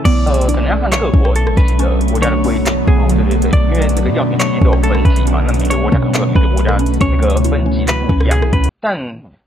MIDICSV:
0, 0, Header, 1, 7, 480
1, 0, Start_track
1, 0, Key_signature, 2, "minor"
1, 0, Tempo, 434783
1, 57, Time_signature, 4, 2, 24, 8
1, 9596, End_track
2, 0, Start_track
2, 0, Title_t, "Clean electric guitar"
2, 0, Program_c, 0, 27
2, 56, Note_on_c, 0, 74, 105
2, 973, Note_off_c, 0, 74, 0
2, 1016, Note_on_c, 0, 73, 93
2, 1468, Note_off_c, 0, 73, 0
2, 1500, Note_on_c, 0, 69, 104
2, 1727, Note_off_c, 0, 69, 0
2, 1736, Note_on_c, 0, 71, 86
2, 1965, Note_off_c, 0, 71, 0
2, 2453, Note_on_c, 0, 73, 91
2, 3132, Note_off_c, 0, 73, 0
2, 3176, Note_on_c, 0, 68, 77
2, 3405, Note_off_c, 0, 68, 0
2, 3898, Note_on_c, 0, 74, 100
2, 4814, Note_off_c, 0, 74, 0
2, 4853, Note_on_c, 0, 73, 93
2, 5306, Note_off_c, 0, 73, 0
2, 5339, Note_on_c, 0, 69, 96
2, 5566, Note_off_c, 0, 69, 0
2, 5576, Note_on_c, 0, 71, 78
2, 5804, Note_off_c, 0, 71, 0
2, 6296, Note_on_c, 0, 73, 87
2, 6974, Note_off_c, 0, 73, 0
2, 7021, Note_on_c, 0, 71, 79
2, 7696, Note_off_c, 0, 71, 0
2, 7741, Note_on_c, 0, 73, 101
2, 8655, Note_off_c, 0, 73, 0
2, 8706, Note_on_c, 0, 71, 99
2, 9153, Note_off_c, 0, 71, 0
2, 9176, Note_on_c, 0, 68, 106
2, 9405, Note_off_c, 0, 68, 0
2, 9417, Note_on_c, 0, 71, 83
2, 9596, Note_off_c, 0, 71, 0
2, 9596, End_track
3, 0, Start_track
3, 0, Title_t, "Synth texture"
3, 0, Program_c, 1, 99
3, 60, Note_on_c, 1, 62, 74
3, 61, Note_on_c, 1, 57, 85
3, 61, Note_on_c, 1, 85, 90
3, 3861, Note_off_c, 1, 85, 0
3, 3896, Note_on_c, 1, 71, 93
3, 7695, Note_off_c, 1, 57, 0
3, 7695, Note_off_c, 1, 62, 0
3, 7698, Note_off_c, 1, 71, 0
3, 7739, Note_on_c, 1, 59, 84
3, 7739, Note_on_c, 1, 64, 77
3, 7739, Note_on_c, 1, 73, 90
3, 9596, Note_off_c, 1, 59, 0
3, 9596, Note_off_c, 1, 64, 0
3, 9596, Note_off_c, 1, 73, 0
3, 9596, End_track
4, 0, Start_track
4, 0, Title_t, "Synth pluck"
4, 0, Program_c, 2, 84
4, 61, Note_on_c, 2, 59, 101
4, 531, Note_on_c, 2, 62, 80
4, 776, Note_on_c, 2, 61, 74
4, 1241, Note_off_c, 2, 61, 0
4, 1254, Note_on_c, 2, 61, 83
4, 1499, Note_off_c, 2, 59, 0
4, 1724, Note_off_c, 2, 61, 0
4, 1737, Note_on_c, 2, 61, 83
4, 1967, Note_off_c, 2, 61, 0
4, 1974, Note_off_c, 2, 62, 0
4, 1980, Note_on_c, 2, 61, 109
4, 2457, Note_on_c, 2, 62, 85
4, 2684, Note_off_c, 2, 61, 0
4, 2698, Note_on_c, 2, 61, 78
4, 3183, Note_on_c, 2, 59, 84
4, 3661, Note_on_c, 2, 57, 83
4, 3897, Note_off_c, 2, 62, 0
4, 4137, Note_off_c, 2, 61, 0
4, 4378, Note_on_c, 2, 62, 91
4, 4618, Note_on_c, 2, 61, 81
4, 4620, Note_off_c, 2, 59, 0
4, 5083, Note_off_c, 2, 61, 0
4, 5096, Note_on_c, 2, 61, 79
4, 5099, Note_off_c, 2, 57, 0
4, 5564, Note_off_c, 2, 61, 0
4, 5577, Note_on_c, 2, 61, 81
4, 5811, Note_off_c, 2, 61, 0
4, 5818, Note_off_c, 2, 62, 0
4, 5824, Note_on_c, 2, 61, 93
4, 6297, Note_on_c, 2, 62, 88
4, 6521, Note_off_c, 2, 61, 0
4, 6535, Note_on_c, 2, 61, 78
4, 7003, Note_off_c, 2, 61, 0
4, 7016, Note_on_c, 2, 61, 82
4, 7484, Note_off_c, 2, 61, 0
4, 7497, Note_on_c, 2, 61, 77
4, 7732, Note_off_c, 2, 61, 0
4, 7737, Note_off_c, 2, 62, 0
4, 7746, Note_on_c, 2, 61, 104
4, 8219, Note_on_c, 2, 64, 84
4, 8443, Note_off_c, 2, 61, 0
4, 8456, Note_on_c, 2, 61, 78
4, 8928, Note_off_c, 2, 61, 0
4, 8941, Note_on_c, 2, 61, 80
4, 9408, Note_off_c, 2, 61, 0
4, 9421, Note_on_c, 2, 61, 83
4, 9596, Note_off_c, 2, 61, 0
4, 9596, Note_off_c, 2, 64, 0
4, 9596, End_track
5, 0, Start_track
5, 0, Title_t, "Ambient pad"
5, 0, Program_c, 3, 92
5, 56, Note_on_c, 3, 50, 89
5, 56, Note_on_c, 3, 57, 74
5, 57, Note_on_c, 3, 54, 79
5, 57, Note_on_c, 3, 59, 75
5, 58, Note_on_c, 3, 47, 82
5, 7693, Note_off_c, 3, 50, 0
5, 7693, Note_off_c, 3, 54, 0
5, 7693, Note_off_c, 3, 57, 0
5, 7693, Note_off_c, 3, 59, 0
5, 7739, Note_on_c, 3, 52, 75
5, 7739, Note_on_c, 3, 64, 95
5, 7740, Note_on_c, 3, 59, 72
5, 9596, Note_off_c, 3, 47, 0
5, 9596, Note_off_c, 3, 52, 0
5, 9596, Note_off_c, 3, 59, 0
5, 9596, Note_off_c, 3, 64, 0
5, 9596, End_track
6, 0, Start_track
6, 0, Title_t, "808-style bass"
6, 0, Program_c, 4, 38
6, 57, Note_on_c, 4, 35, 107
6, 1213, Note_off_c, 4, 35, 0
6, 1254, Note_on_c, 4, 35, 107
6, 1615, Note_on_c, 4, 33, 97
6, 1632, Note_off_c, 4, 35, 0
6, 1730, Note_off_c, 4, 33, 0
6, 1735, Note_on_c, 4, 35, 107
6, 3132, Note_off_c, 4, 35, 0
6, 3174, Note_on_c, 4, 35, 111
6, 3867, Note_off_c, 4, 35, 0
6, 3895, Note_on_c, 4, 35, 104
6, 4496, Note_on_c, 4, 47, 98
6, 4512, Note_off_c, 4, 35, 0
6, 5066, Note_off_c, 4, 47, 0
6, 5095, Note_on_c, 4, 35, 110
6, 5557, Note_off_c, 4, 35, 0
6, 5576, Note_on_c, 4, 35, 111
6, 6498, Note_off_c, 4, 35, 0
6, 6539, Note_on_c, 4, 47, 106
6, 6999, Note_off_c, 4, 47, 0
6, 7016, Note_on_c, 4, 35, 110
6, 7708, Note_off_c, 4, 35, 0
6, 7738, Note_on_c, 4, 37, 106
6, 8893, Note_off_c, 4, 37, 0
6, 8936, Note_on_c, 4, 37, 114
6, 9296, Note_on_c, 4, 35, 101
6, 9313, Note_off_c, 4, 37, 0
6, 9411, Note_off_c, 4, 35, 0
6, 9416, Note_on_c, 4, 37, 107
6, 9596, Note_off_c, 4, 37, 0
6, 9596, End_track
7, 0, Start_track
7, 0, Title_t, "Drums"
7, 57, Note_on_c, 9, 36, 113
7, 58, Note_on_c, 9, 42, 76
7, 58, Note_on_c, 9, 49, 103
7, 167, Note_off_c, 9, 36, 0
7, 168, Note_off_c, 9, 42, 0
7, 168, Note_off_c, 9, 49, 0
7, 299, Note_on_c, 9, 42, 42
7, 377, Note_off_c, 9, 42, 0
7, 377, Note_on_c, 9, 42, 59
7, 457, Note_off_c, 9, 42, 0
7, 457, Note_on_c, 9, 42, 72
7, 539, Note_off_c, 9, 42, 0
7, 539, Note_on_c, 9, 42, 89
7, 649, Note_off_c, 9, 42, 0
7, 1016, Note_on_c, 9, 42, 90
7, 1022, Note_on_c, 9, 39, 125
7, 1126, Note_off_c, 9, 42, 0
7, 1132, Note_off_c, 9, 39, 0
7, 1255, Note_on_c, 9, 36, 94
7, 1365, Note_off_c, 9, 36, 0
7, 1379, Note_on_c, 9, 37, 93
7, 1490, Note_off_c, 9, 37, 0
7, 1496, Note_on_c, 9, 42, 83
7, 1607, Note_off_c, 9, 42, 0
7, 1621, Note_on_c, 9, 37, 91
7, 1732, Note_off_c, 9, 37, 0
7, 1735, Note_on_c, 9, 36, 88
7, 1736, Note_on_c, 9, 42, 44
7, 1845, Note_off_c, 9, 36, 0
7, 1847, Note_off_c, 9, 42, 0
7, 1858, Note_on_c, 9, 42, 74
7, 1968, Note_off_c, 9, 42, 0
7, 1977, Note_on_c, 9, 42, 77
7, 2088, Note_off_c, 9, 42, 0
7, 2218, Note_on_c, 9, 42, 42
7, 2298, Note_off_c, 9, 42, 0
7, 2298, Note_on_c, 9, 42, 59
7, 2377, Note_off_c, 9, 42, 0
7, 2377, Note_on_c, 9, 42, 73
7, 2460, Note_off_c, 9, 42, 0
7, 2460, Note_on_c, 9, 42, 87
7, 2570, Note_off_c, 9, 42, 0
7, 2694, Note_on_c, 9, 46, 53
7, 2804, Note_off_c, 9, 46, 0
7, 2935, Note_on_c, 9, 42, 98
7, 2941, Note_on_c, 9, 39, 127
7, 3046, Note_off_c, 9, 42, 0
7, 3052, Note_off_c, 9, 39, 0
7, 3174, Note_on_c, 9, 36, 90
7, 3284, Note_off_c, 9, 36, 0
7, 3417, Note_on_c, 9, 42, 85
7, 3527, Note_off_c, 9, 42, 0
7, 3656, Note_on_c, 9, 42, 44
7, 3767, Note_off_c, 9, 42, 0
7, 3776, Note_on_c, 9, 42, 77
7, 3887, Note_off_c, 9, 42, 0
7, 3895, Note_on_c, 9, 42, 75
7, 3896, Note_on_c, 9, 36, 117
7, 4005, Note_off_c, 9, 42, 0
7, 4006, Note_off_c, 9, 36, 0
7, 4136, Note_on_c, 9, 42, 43
7, 4216, Note_off_c, 9, 42, 0
7, 4216, Note_on_c, 9, 42, 57
7, 4296, Note_off_c, 9, 42, 0
7, 4296, Note_on_c, 9, 42, 71
7, 4379, Note_off_c, 9, 42, 0
7, 4379, Note_on_c, 9, 42, 92
7, 4490, Note_off_c, 9, 42, 0
7, 4856, Note_on_c, 9, 42, 95
7, 4862, Note_on_c, 9, 39, 127
7, 4966, Note_off_c, 9, 42, 0
7, 4972, Note_off_c, 9, 39, 0
7, 5095, Note_on_c, 9, 36, 99
7, 5206, Note_off_c, 9, 36, 0
7, 5220, Note_on_c, 9, 37, 93
7, 5331, Note_off_c, 9, 37, 0
7, 5338, Note_on_c, 9, 42, 80
7, 5448, Note_off_c, 9, 42, 0
7, 5462, Note_on_c, 9, 37, 89
7, 5572, Note_off_c, 9, 37, 0
7, 5576, Note_on_c, 9, 36, 91
7, 5579, Note_on_c, 9, 42, 47
7, 5687, Note_off_c, 9, 36, 0
7, 5690, Note_off_c, 9, 42, 0
7, 5699, Note_on_c, 9, 42, 75
7, 5809, Note_off_c, 9, 42, 0
7, 5817, Note_on_c, 9, 42, 75
7, 5928, Note_off_c, 9, 42, 0
7, 6057, Note_on_c, 9, 42, 60
7, 6117, Note_off_c, 9, 42, 0
7, 6117, Note_on_c, 9, 42, 57
7, 6177, Note_off_c, 9, 42, 0
7, 6177, Note_on_c, 9, 42, 61
7, 6237, Note_off_c, 9, 42, 0
7, 6237, Note_on_c, 9, 42, 60
7, 6301, Note_off_c, 9, 42, 0
7, 6301, Note_on_c, 9, 42, 86
7, 6411, Note_off_c, 9, 42, 0
7, 6539, Note_on_c, 9, 36, 96
7, 6650, Note_off_c, 9, 36, 0
7, 6778, Note_on_c, 9, 42, 92
7, 6784, Note_on_c, 9, 39, 120
7, 6888, Note_off_c, 9, 42, 0
7, 6894, Note_off_c, 9, 39, 0
7, 7016, Note_on_c, 9, 36, 95
7, 7126, Note_off_c, 9, 36, 0
7, 7258, Note_on_c, 9, 42, 81
7, 7368, Note_off_c, 9, 42, 0
7, 7381, Note_on_c, 9, 37, 97
7, 7492, Note_off_c, 9, 37, 0
7, 7498, Note_on_c, 9, 42, 76
7, 7577, Note_off_c, 9, 42, 0
7, 7577, Note_on_c, 9, 42, 61
7, 7658, Note_off_c, 9, 42, 0
7, 7658, Note_on_c, 9, 42, 42
7, 7736, Note_off_c, 9, 42, 0
7, 7736, Note_on_c, 9, 42, 73
7, 7737, Note_on_c, 9, 36, 112
7, 7847, Note_off_c, 9, 42, 0
7, 7848, Note_off_c, 9, 36, 0
7, 7977, Note_on_c, 9, 42, 43
7, 8057, Note_off_c, 9, 42, 0
7, 8057, Note_on_c, 9, 42, 55
7, 8136, Note_off_c, 9, 42, 0
7, 8136, Note_on_c, 9, 42, 73
7, 8219, Note_off_c, 9, 42, 0
7, 8219, Note_on_c, 9, 42, 90
7, 8329, Note_off_c, 9, 42, 0
7, 8696, Note_on_c, 9, 42, 95
7, 8702, Note_on_c, 9, 39, 127
7, 8806, Note_off_c, 9, 42, 0
7, 8812, Note_off_c, 9, 39, 0
7, 8936, Note_on_c, 9, 36, 91
7, 9046, Note_off_c, 9, 36, 0
7, 9059, Note_on_c, 9, 37, 93
7, 9169, Note_off_c, 9, 37, 0
7, 9176, Note_on_c, 9, 42, 86
7, 9287, Note_off_c, 9, 42, 0
7, 9300, Note_on_c, 9, 37, 91
7, 9410, Note_off_c, 9, 37, 0
7, 9415, Note_on_c, 9, 36, 93
7, 9416, Note_on_c, 9, 42, 47
7, 9526, Note_off_c, 9, 36, 0
7, 9526, Note_off_c, 9, 42, 0
7, 9536, Note_on_c, 9, 42, 78
7, 9596, Note_off_c, 9, 42, 0
7, 9596, End_track
0, 0, End_of_file